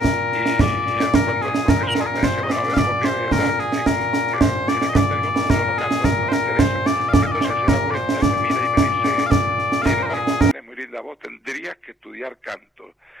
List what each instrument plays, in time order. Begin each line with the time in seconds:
Already playing: bagpipes A#2 A#4
0.04 concert bass drum, snare
0.32 snare
0.46 snare
0.59 bagpipes D5, concert bass drum, snare
0.87 snare
1.00 snare
1.14 bagpipes A#4, concert bass drum, snare
1.41 bagpipes G#4, snare
1.54 snare
1.68 bagpipes A#4, concert bass drum, snare
1.83 bagpipes C5
1.88 bagpipes A#4
1.95 snare
2.01 bagpipes G#4
2.06 bagpipes A#4
2.23 bagpipes C5, concert bass drum, snare
2.43 bagpipes D#5
2.50 bagpipes D5, snare
2.63 snare
2.74 bagpipes F5, concert bass drum, snare
2.78 bagpipes D5
3.04 bagpipes C5, snare
3.31 bagpipes A#4, concert bass drum, snare
3.59 bagpipes G#4, snare
3.72 snare
3.86 bagpipes A#4, concert bass drum, snare
4.00 snare
4.13 snare
4.27 snare
4.34 bagpipes D5
4.41 bagpipes C5, concert bass drum, snare
4.68 bagpipes D5, snare
4.82 snare
4.89 bagpipes D#5
4.95 bagpipes D5, concert bass drum, snare
5.22 snare
5.36 snare
5.50 bagpipes A#4, concert bass drum, snare
5.77 bagpipes G#4, snare
5.91 snare
6.04 bagpipes A#4, concert bass drum, snare
6.29 bagpipes C5, snare
6.33 bagpipes A#4
6.59 bagpipes C5, concert bass drum, snare
6.86 bagpipes D5, snare
7.00 snare
7.09 bagpipes F5
7.13 bagpipes D5, concert bass drum, snare
7.23 bagpipes F5
7.27 bagpipes D#5
7.31 bagpipes D5
7.41 bagpipes C5, snare
7.50 bagpipes D5
7.68 bagpipes A#4, concert bass drum, snare
7.91 bagpipes C5 D5
7.95 snare
8.09 snare
8.22 bagpipes D5, concert bass drum, snare
8.36 snare
8.50 snare
8.64 snare
8.77 concert bass drum, snare
9.04 snare
9.18 snare
9.26 bagpipes F5
9.31 bagpipes D5, concert bass drum, snare
9.59 snare
9.72 snare
9.82 bagpipes A#4 F5, concert bass drum, snare
10.03 bagpipes A#4 C5
10.13 bagpipes G#4, snare
10.27 snare
10.41 bagpipes A#4, concert bass drum, snare